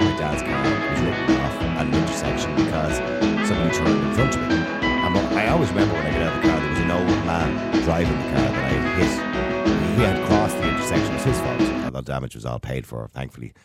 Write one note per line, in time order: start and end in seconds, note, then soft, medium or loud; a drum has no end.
0.00 0.13 F#2 medium
0.00 0.16 D#3 medium
0.00 0.16 A3 medium
0.00 0.16 B3 medium
0.00 0.14 F#4 medium
0.00 0.31 B4 loud
0.00 snare loud
0.00 hi-hat pedal medium
0.15 0.33 A3 soft
0.15 0.32 B3 medium
0.15 0.32 F#4 medium
0.15 muted upright bass stroke medium
0.15 snare soft
0.31 0.45 E1 medium
0.31 0.46 E2 medium
0.31 0.48 E2 medium
0.31 0.48 B2 medium
0.31 0.46 B2 loud
0.31 0.48 E3 medium
0.31 0.49 G#3 medium
0.31 0.47 B3 medium
0.31 0.46 E4 medium
0.31 kick loud
0.31 snare soft
0.47 0.61 E1 medium
0.47 0.62 E2 medium
0.47 0.63 B2 medium
0.47 0.62 E3 soft
0.47 0.63 G#3 soft
0.47 0.62 B3 medium
0.47 0.64 B3 soft
0.47 0.64 E4 medium
0.47 0.63 G#4 medium
0.47 snare soft
0.56 snare soft
0.63 0.78 G#1 medium
0.63 0.78 E2 medium
0.63 0.79 C#3 medium
0.63 0.80 E3 medium
0.63 0.80 G#3 medium
0.63 0.79 B3 medium
0.63 0.78 E4 medium
0.63 0.79 G#4 medium
0.63 snare medium
0.63 hi-hat pedal medium
0.79 0.95 E2 medium
0.79 0.95 C#3 medium
0.79 0.95 E3 soft
0.79 0.95 G#3 soft
0.79 0.96 B3 medium
0.79 0.96 E4 medium
0.79 0.96 G#4 medium
0.79 muted upright bass stroke medium
0.79 snare soft
0.95 1.10 A1 loud
0.95 1.12 E2 medium
0.95 1.11 E2 medium
0.95 1.12 B2 medium
0.95 1.11 B2 medium
0.95 1.12 E3 medium
0.95 1.12 G#3 medium
0.95 1.11 B3 medium
0.95 1.11 D4 medium
0.95 1.10 E4 medium
0.95 1.11 F#4 medium
0.95 kick loud
0.95 snare soft
1.11 1.27 E2 medium
1.11 1.27 B2 medium
1.11 1.26 E3 soft
1.11 1.27 G#3 soft
1.11 1.28 B3 medium
1.11 1.27 D4 medium
1.11 1.28 E4 medium
1.11 1.28 F#4 medium
1.11 muted upright bass stroke medium
1.11 snare soft
1.27 1.42 C#2 medium
1.27 1.43 E2 medium
1.27 1.43 C#3 loud
1.27 1.44 E3 soft
1.27 1.45 G#3 medium
1.27 1.44 B3 medium
1.27 1.43 D4 medium
1.27 1.42 E4 medium
1.27 1.45 F#4 medium
1.27 snare loud
1.27 hi-hat pedal medium
1.43 1.59 E2 medium
1.43 1.59 C#3 medium
1.43 1.60 E3 soft
1.43 1.60 G#3 soft
1.43 1.61 B3 soft
1.43 1.60 E4 medium
1.43 1.76 E4 medium
1.43 muted upright bass stroke medium
1.43 snare soft
1.60 1.76 E2 medium
1.60 1.74 E2 loud
1.60 1.75 E2 medium
1.60 1.77 B2 medium
1.60 1.75 B2 loud
1.60 1.77 E3 medium
1.60 1.77 G#3 medium
1.60 1.75 B3 medium
1.60 1.74 E4 medium
1.60 kick loud
1.60 snare soft
1.76 1.91 E2 medium
1.76 1.91 B2 medium
1.76 1.90 E3 soft
1.76 1.91 G#3 soft
1.76 1.93 B3 soft
1.76 1.92 E4 medium
1.76 muted upright bass stroke medium
1.76 snare soft
1.92 2.07 E2 medium
1.92 2.07 C#3 loud
1.92 2.08 E3 medium
1.92 2.08 G#3 medium
1.92 2.07 B3 medium
1.92 2.06 E4 medium
1.92 snare loud
1.92 hi-hat pedal medium
2.07 2.23 E2 medium
2.07 2.23 C#3 medium
2.07 2.24 E3 soft
2.07 2.24 G#3 medium
2.07 2.25 B3 medium
2.07 2.24 E4 medium
2.07 muted upright bass stroke medium
2.07 snare soft
2.24 2.38 C#2 loud
2.24 2.39 E2 medium
2.24 2.40 E2 medium
2.24 2.41 B2 medium
2.24 2.39 B2 loud
2.24 2.41 E3 medium
2.24 2.41 G#3 medium
2.24 2.40 B3 medium
2.24 2.39 E4 medium
2.24 kick loud
2.24 snare soft
2.40 2.55 E2 medium
2.40 2.55 B2 medium
2.40 2.54 E3 medium
2.40 2.56 G#3 medium
2.40 2.56 B3 medium
2.40 2.57 E4 medium
2.40 muted upright bass stroke medium
2.40 snare soft
2.55 2.71 A1 loud
2.55 2.71 E2 medium
2.55 2.71 C#3 loud
2.55 2.72 E3 medium
2.55 2.73 G#3 medium
2.55 2.72 B3 medium
2.55 2.71 E4 medium
2.55 snare loud
2.55 hi-hat pedal medium
2.72 2.87 E2 medium
2.72 2.87 C#3 medium
2.72 2.89 E3 medium
2.72 2.89 G#3 medium
2.72 2.89 B3 medium
2.72 2.89 E4 medium
2.72 muted upright bass stroke medium
2.72 snare soft
2.88 3.03 B1 medium
2.88 3.03 B2 medium
2.88 3.05 B2 medium
2.88 3.05 D#3 medium
2.88 3.03 F#3 medium
2.88 3.05 A3 medium
2.88 3.06 B3 medium
2.88 3.04 F#4 medium
2.88 kick loud
2.88 snare soft
3.04 3.19 B1 medium
3.04 3.19 B2 medium
3.04 3.19 F#3 medium
3.04 3.21 A3 medium
3.04 3.22 B3 medium
3.04 3.21 F#4 medium
3.04 snare soft
3.13 snare soft
3.20 3.35 D#2 medium
3.20 3.35 B2 medium
3.20 3.37 D#3 medium
3.20 3.36 G#3 medium
3.20 3.38 A3 medium
3.20 3.37 B3 medium
3.20 3.35 F#4 medium
3.20 snare loud
3.20 hi-hat pedal medium
3.36 3.52 B2 medium
3.36 3.52 G#3 medium
3.36 3.53 A3 soft
3.36 3.53 B3 soft
3.36 3.53 F#4 medium
3.36 3.68 A4 loud
3.36 muted upright bass stroke medium
3.36 snare soft
3.53 3.67 E2 medium
3.53 3.69 B2 medium
3.53 3.68 B2 medium
3.53 3.70 D#3 medium
3.53 3.68 F#3 loud
3.53 3.70 A3 medium
3.53 3.69 B3 medium
3.53 3.68 F#4 medium
3.53 kick loud
3.53 snare soft
3.69 3.84 B2 medium
3.69 3.84 F#3 medium
3.69 3.84 A3 soft
3.69 3.86 B3 medium
3.69 3.85 F#4 medium
3.69 3.86 B4 medium
3.69 snare soft
3.85 3.99 D#2 medium
3.85 3.99 B2 medium
3.85 4.01 D#3 medium
3.85 4.00 G#3 medium
3.85 4.02 A3 medium
3.85 4.02 B3 medium
3.85 4.00 F#4 medium
3.85 4.17 D5 medium
3.85 snare loud
3.85 hi-hat pedal medium
4.01 4.16 B2 medium
4.01 4.16 G#3 medium
4.01 4.19 A3 soft
4.01 4.19 B3 soft
4.01 4.18 F#4 medium
4.01 snare soft
4.10 snare soft
4.17 4.31 E1 medium
4.17 4.32 E2 medium
4.17 4.34 E2 medium
4.17 4.32 B2 loud
4.17 4.34 B2 medium
4.17 4.35 E3 medium
4.17 4.35 G#3 medium
4.17 4.34 B3 medium
4.17 4.33 E4 medium
4.17 4.49 E5 medium
4.17 kick loud
4.17 snare soft
4.33 4.48 E2 medium
4.33 4.48 B2 medium
4.33 4.48 E3 soft
4.33 4.49 G#3 soft
4.33 4.50 B3 medium
4.33 4.50 E4 medium
4.33 snare soft
4.42 snare soft
4.49 4.64 E2 medium
4.49 4.64 C#3 loud
4.49 4.66 E3 medium
4.49 4.66 G#3 medium
4.49 4.65 B3 medium
4.49 4.64 E4 medium
4.49 4.81 G5 medium
4.49 snare loud
4.49 hi-hat pedal medium
4.65 4.79 E2 medium
4.65 4.80 C#3 loud
4.65 4.82 E3 soft
4.65 4.82 G#3 soft
4.65 4.82 B3 medium
4.65 4.82 E4 medium
4.65 snare soft
4.80 4.96 C#2 loud
4.80 4.96 E2 medium
4.80 4.98 E2 medium
4.80 4.96 B2 loud
4.80 4.98 B2 medium
4.80 4.99 E3 medium
4.80 4.99 G#3 medium
4.80 4.98 B3 medium
4.80 4.97 E4 medium
4.80 4.97 B5 medium
4.80 kick loud
4.80 snare medium
4.97 5.12 E2 medium
4.97 5.12 B2 medium
4.97 5.12 E3 soft
4.97 5.14 G#3 medium
4.97 5.14 B3 medium
4.97 5.14 E4 medium
4.97 5.14 B5 loud
4.97 muted upright bass stroke medium
5.13 5.28 B1 medium
5.13 5.28 E2 medium
5.13 5.29 C#3 medium
5.13 5.30 E3 soft
5.13 5.31 G#3 medium
5.13 5.30 B3 medium
5.13 5.29 E4 medium
5.13 snare medium
5.13 hi-hat pedal medium
5.29 5.44 E2 medium
5.29 5.45 C#3 medium
5.29 5.46 E3 soft
5.29 5.46 G#3 medium
5.29 5.47 B3 medium
5.29 5.46 E4 medium
5.29 snare medium
5.46 5.58 E1 loud
5.46 5.61 E2 medium
5.46 5.62 E2 medium
5.46 5.61 B2 medium
5.46 5.63 B2 medium
5.46 5.63 E3 medium
5.46 5.63 G#3 loud
5.46 5.63 B3 loud
5.46 5.61 E4 medium
5.46 kick loud
5.46 snare soft
5.62 5.77 E2 medium
5.62 5.77 B2 medium
5.62 5.77 E3 soft
5.62 5.78 G#3 medium
5.62 5.79 B3 medium
5.62 5.79 E4 medium
5.62 snare soft
5.78 5.90 G#1 medium
5.78 5.93 E2 medium
5.78 5.93 C#3 medium
5.78 5.95 E3 medium
5.78 5.95 G#3 medium
5.78 5.94 B3 medium
5.78 5.93 E4 medium
5.78 kick medium
5.78 snare loud
5.78 hi-hat pedal medium
5.94 6.08 E2 medium
5.94 6.09 C#3 medium
5.94 6.10 E3 soft
5.94 6.11 G#3 soft
5.94 6.11 B3 medium
5.94 6.11 E4 medium
5.94 6.26 F#4 medium
5.94 snare soft
6.10 6.23 E1 medium
6.10 6.25 E2 medium
6.10 6.27 E2 medium
6.10 6.25 B2 medium
6.10 6.27 B2 medium
6.10 6.27 E3 medium
6.10 6.27 G#3 medium
6.10 6.26 B3 medium
6.10 6.25 E4 medium
6.10 kick loud
6.10 snare soft
6.26 6.41 E2 medium
6.26 6.41 B2 loud
6.26 6.40 E3 soft
6.26 6.42 G#3 medium
6.26 6.42 B3 medium
6.26 6.43 E4 medium
6.26 6.42 G#4 medium
6.26 muted upright bass stroke medium
6.26 snare soft
6.41 6.55 B1 loud
6.41 6.57 E2 medium
6.41 6.58 B2 medium
6.41 6.58 E3 medium
6.41 6.59 G#3 medium
6.41 6.57 B3 medium
6.41 6.56 E4 medium
6.41 6.58 B4 medium
6.41 kick medium
6.41 snare loud
6.41 hi-hat pedal medium
6.58 6.73 E2 medium
6.58 6.74 B2 medium
6.58 6.74 E3 soft
6.58 6.74 G#3 soft
6.58 6.75 B3 medium
6.58 6.75 E4 soft
6.58 7.22 E4 loud
6.58 snare soft
6.74 6.87 E1 loud
6.74 6.91 E2 medium
6.74 6.90 E2 medium
6.74 6.91 B2 medium
6.74 6.90 B2 medium
6.74 6.91 E3 medium
6.74 6.91 G#3 medium
6.74 6.90 B3 medium
6.74 6.89 E4 medium
6.74 kick loud
6.74 snare soft
6.90 7.06 E2 medium
6.90 7.06 B2 medium
6.90 7.05 E3 soft
6.90 7.07 G#3 soft
6.90 7.07 B3 medium
6.90 7.07 E4 medium
6.90 snare soft
7.06 7.20 G#1 loud
7.06 7.22 E2 medium
7.06 7.22 C#3 loud
7.06 7.23 E3 medium
7.06 7.23 G#3 medium
7.06 7.22 B3 medium
7.06 7.21 E4 medium
7.06 kick medium
7.06 snare loud
7.06 hi-hat pedal medium
7.22 7.38 E2 medium
7.22 7.38 C#3 medium
7.22 7.39 E3 medium
7.22 7.39 G#3 medium
7.22 7.39 B3 medium
7.22 7.39 E4 medium
7.22 muted upright bass stroke medium
7.22 snare soft
7.39 7.52 E1 loud
7.39 7.56 E2 medium
7.39 7.54 E2 medium
7.39 7.56 B2 medium
7.39 7.54 B2 loud
7.39 7.56 E3 medium
7.39 7.56 G#3 medium
7.39 7.56 B3 medium
7.39 7.54 E4 loud
7.39 kick loud
7.39 snare soft
7.56 7.71 E2 medium
7.56 7.71 B2 medium
7.56 7.71 E3 medium
7.56 7.72 G#3 medium
7.56 7.73 B3 medium
7.56 7.72 E4 medium
7.56 muted upright bass stroke medium
7.56 snare soft
7.72 7.84 B1 medium
7.72 7.87 E2 medium
7.72 7.87 B2 loud
7.72 7.88 E3 medium
7.72 7.89 G#3 medium
7.72 7.88 B3 medium
7.72 7.87 E4 medium
7.72 kick medium
7.72 snare loud
7.72 hi-hat pedal medium
7.88 8.03 E2 medium
7.88 8.03 B2 medium
7.88 8.04 E3 soft
7.88 8.04 G#3 medium
7.88 8.05 B3 medium
7.88 8.04 E4 medium
7.88 snare soft
7.97 snare soft
8.04 8.16 E1 medium
8.04 8.19 E2 medium
8.04 8.20 E2 medium
8.04 8.21 B2 medium
8.04 8.19 B2 medium
8.04 8.21 E3 loud
8.04 8.21 G#3 medium
8.04 8.20 B3 loud
8.04 8.19 E4 loud
8.04 kick loud
8.04 snare soft
8.20 8.35 E2 medium
8.20 8.35 B2 medium
8.20 8.34 E3 soft
8.20 8.36 G#3 medium
8.20 8.36 B3 medium
8.20 8.36 E4 medium
8.20 snare soft
8.35 8.48 G#1 medium
8.35 8.51 E2 medium
8.35 8.51 C#3 loud
8.35 8.52 E3 medium
8.35 8.53 G#3 medium
8.35 8.52 B3 medium
8.35 8.51 E4 medium
8.35 kick medium
8.35 snare medium
8.35 hi-hat pedal medium
8.52 8.67 E2 medium
8.52 8.68 C#3 medium
8.52 8.67 E3 soft
8.52 8.68 G#3 medium
8.52 8.69 B3 medium
8.52 8.68 E4 medium
8.52 8.85 F#4 medium
8.52 muted upright bass stroke medium
8.52 snare soft
8.68 8.81 E1 medium
8.68 8.84 E2 medium
8.68 8.83 E2 medium
8.68 8.85 B2 medium
8.68 8.83 B2 medium
8.68 8.85 E3 medium
8.68 8.85 G#3 medium
8.68 8.84 B3 medium
8.68 8.83 E4 medium
8.68 kick loud
8.68 snare soft
8.84 8.99 E2 medium
8.84 9.00 B2 medium
8.84 8.99 E3 soft
8.84 9.00 G#3 medium
8.84 9.01 B3 medium
8.84 9.01 E4 medium
8.84 9.00 G#4 medium
8.84 snare soft
9.00 9.13 C#2 medium
9.00 9.15 E2 medium
9.00 9.15 B2 loud
9.00 9.17 E3 medium
9.00 9.18 G#3 medium
9.00 9.17 B3 medium
9.00 9.15 E4 medium
9.00 9.17 B4 medium
9.00 kick medium
9.00 snare loud
9.00 hi-hat pedal medium
9.16 9.31 E2 medium
9.16 9.31 B2 medium
9.16 9.34 E3 soft
9.16 9.34 G#3 soft
9.16 9.34 B3 soft
9.16 9.80 D#4 medium
9.16 9.33 E4 medium
9.16 muted upright bass stroke medium
9.16 snare soft
9.33 9.45 B1 medium
9.33 9.48 B2 medium
9.33 9.49 B2 medium
9.33 9.50 D#3 medium
9.33 9.48 F#3 medium
9.33 9.50 A3 medium
9.33 9.49 B3 medium
9.33 9.47 F#4 medium
9.33 kick loud
9.33 snare soft
9.49 9.64 B2 medium
9.49 9.64 F#3 medium
9.49 9.65 A3 soft
9.49 9.66 B3 medium
9.49 9.65 F#4 medium
9.49 muted upright bass stroke medium
9.49 snare soft
9.65 9.77 D#2 loud
9.65 9.80 B2 medium
9.65 9.81 D#3 medium
9.65 9.80 G#3 loud
9.65 9.82 A3 medium
9.65 9.81 B3 medium
9.65 9.80 F#4 medium
9.65 kick medium
9.65 snare loud
9.65 hi-hat pedal medium
9.81 9.96 B2 medium
9.81 9.96 G#3 medium
9.81 9.97 A3 medium
9.81 9.98 B3 medium
9.81 9.97 F#4 medium
9.81 muted upright bass stroke medium
9.81 snare soft
9.97 10.10 B1 loud
9.97 10.14 B2 medium
9.97 10.12 B2 medium
9.97 10.14 D#3 medium
9.97 10.12 F#3 loud
9.97 10.14 A3 medium
9.97 10.14 B3 medium
9.97 10.12 F#4 medium
9.97 10.61 F#5 medium
9.97 kick loud
9.97 snare soft
10.13 10.28 B2 medium
10.13 10.29 F#3 medium
10.13 10.30 A3 medium
10.13 10.31 B3 medium
10.13 10.30 F#4 medium
10.13 muted upright bass stroke medium
10.13 snare soft
10.29 10.42 D#2 medium
10.29 10.44 B2 medium
10.29 10.46 D#3 medium
10.29 10.45 F#3 loud
10.29 10.47 A3 medium
10.29 10.46 B3 medium
10.29 10.44 F#4 medium
10.29 kick loud
10.29 snare loud
10.29 hi-hat pedal medium
10.45 10.61 B2 medium
10.45 10.61 F#3 medium
10.45 10.64 A3 soft
10.45 10.63 B3 medium
10.45 10.62 F#4 medium
10.45 muted upright bass stroke medium
10.45 snare soft
10.54 snare soft
10.62 10.74 E1 medium
10.62 10.77 E2 medium
10.62 10.79 E2 medium
10.62 10.77 B2 loud
10.62 10.79 B2 medium
10.62 10.79 E3 medium
10.62 10.79 G#3 medium
10.62 10.79 B3 medium
10.62 10.78 E4 medium
10.62 10.78 E5 medium
10.62 kick loud
10.62 snare soft
10.78 10.93 E2 medium
10.78 10.93 B2 medium
10.78 10.95 G#3 medium
10.78 10.96 B3 medium
10.78 10.95 E4 medium
10.78 10.95 B4 medium
10.78 muted upright bass stroke medium
10.78 snare soft
10.82 10.94 E3 soft
10.94 11.06 G#1 medium
10.94 11.09 E2 medium
10.94 11.09 C#3 medium
10.94 11.11 E3 medium
10.94 11.12 G#3 medium
10.94 11.11 B3 medium
10.94 11.09 E4 medium
10.94 11.57 G#4 loud
10.94 kick medium
10.94 snare medium
10.94 hi-hat pedal medium
11.10 11.25 E2 medium
11.10 11.25 C#3 medium
11.10 11.27 E3 soft
11.10 11.28 G#3 medium
11.10 11.27 B3 soft
11.10 11.27 E4 medium
11.10 muted upright bass stroke medium
11.10 snare soft
11.26 11.39 E1 loud
11.26 11.41 E2 medium
11.26 11.43 E2 medium
11.26 11.42 B2 medium
11.26 11.44 B2 medium
11.26 11.44 E3 medium
11.26 11.44 G#3 medium
11.26 11.43 B3 medium
11.26 11.42 E4 medium
11.26 kick loud
11.26 snare soft
11.43 11.58 E2 medium
11.43 11.58 B2 medium
11.43 11.58 E3 medium
11.43 11.59 G#3 medium
11.43 11.60 B3 medium
11.43 11.59 E4 medium
11.43 snare soft
11.59 11.71 B1 medium
11.59 11.74 E2 medium
11.59 11.74 B2 medium
11.59 11.75 E3 medium
11.59 11.76 G#3 medium
11.59 11.75 B3 medium
11.59 11.73 E4 medium
11.59 kick medium
11.59 snare loud
11.59 hi-hat pedal medium
11.74 11.89 E2 medium
11.74 11.89 B2 medium
11.74 11.89 E3 soft
11.74 11.89 G#3 medium
11.74 11.89 B3 medium
11.74 11.89 E4 medium
11.74 muted upright bass stroke medium
11.74 snare soft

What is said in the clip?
My dad's car it was written off at an intersection because somebody turned in front of me. And I always remember when I get out of the car, there was an old man driving the car that I had hit. He, he had crossed the intersection. It was his fault. The damage was all paid for, thankfully.